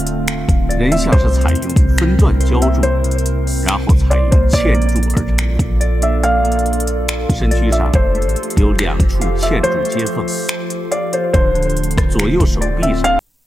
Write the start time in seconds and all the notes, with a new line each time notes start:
Already playing: D1 D3 A3 C4 F4 D5 F5
0.07 closed hi-hat
0.28 finger snap, closed hi-hat
0.49 D1, kick, closed hi-hat
0.69 D5, closed hi-hat
0.92 C4 E5, closed hi-hat
1.12 C2 C3 C4 E4 A#4 C5, kick, closed hi-hat
1.34 C3, closed hi-hat
1.41 E2, closed hi-hat
1.48 closed hi-hat
1.55 closed hi-hat
1.62 closed hi-hat
1.69 closed hi-hat
1.76 C2, kick, closed hi-hat
1.98 finger snap, closed hi-hat
2.19 C2, kick, closed hi-hat
2.40 C5, closed hi-hat
2.62 A#3 E5, closed hi-hat
2.83 C3 C5, closed hi-hat
3.04 C3, closed hi-hat
3.11 closed hi-hat
3.18 closed hi-hat
3.26 closed hi-hat
3.47 open hi-hat
3.68 finger snap, closed hi-hat
3.89 C2, kick, closed hi-hat
4.10 C5 D5, closed hi-hat
4.21 A#1
4.31 C2 A#3 C5, kick, closed hi-hat
4.53 A#1 A#3 F4 A4 D5, kick, closed hi-hat
4.74 A#3, closed hi-hat
4.82 closed hi-hat
4.89 closed hi-hat
4.96 closed hi-hat
5.03 closed hi-hat
5.10 closed hi-hat
5.17 A#1, kick, closed hi-hat
5.38 finger snap, closed hi-hat
5.59 A#1, kick, closed hi-hat
5.81 D5, closed hi-hat
6.02 D4 E5, closed hi-hat
6.23 A#3 F5, closed hi-hat
6.44 A#3, closed hi-hat
6.52 closed hi-hat
6.59 closed hi-hat
6.66 closed hi-hat
6.73 closed hi-hat
6.80 closed hi-hat
6.87 closed hi-hat
7.08 finger snap, closed hi-hat
7.30 A#1, kick, closed hi-hat
7.51 D5, closed hi-hat
7.72 D4 E5, closed hi-hat
7.93 F1 F3 A3 G4 C5, kick, closed hi-hat
8.15 A3, closed hi-hat
8.22 A1, closed hi-hat
8.29 closed hi-hat
8.36 closed hi-hat
8.43 closed hi-hat
8.50 closed hi-hat
8.57 F1, kick, closed hi-hat
8.78 finger snap, closed hi-hat
9.00 F1, kick, closed hi-hat
9.21 F5, closed hi-hat
9.42 F4 E5, closed hi-hat
9.63 A3 C5, closed hi-hat
9.85 A3, closed hi-hat
9.92 closed hi-hat
9.99 closed hi-hat
10.06 closed hi-hat
10.28 open hi-hat
10.49 finger snap, closed hi-hat
10.70 closed hi-hat
10.91 D5 F5, closed hi-hat
11.13 F4 C5, closed hi-hat
11.33 D1 D3 A3 C4 F4 C5, kick, closed hi-hat
11.55 D3, closed hi-hat
11.62 closed hi-hat
11.70 closed hi-hat
11.77 closed hi-hat
11.83 closed hi-hat
11.91 closed hi-hat
11.98 D1, kick, cross-stick, closed hi-hat
12.19 finger snap, closed hi-hat
12.40 D1, kick, closed hi-hat
12.61 D5, closed hi-hat
12.82 C4 E5, closed hi-hat
13.04 D3 F5, closed hi-hat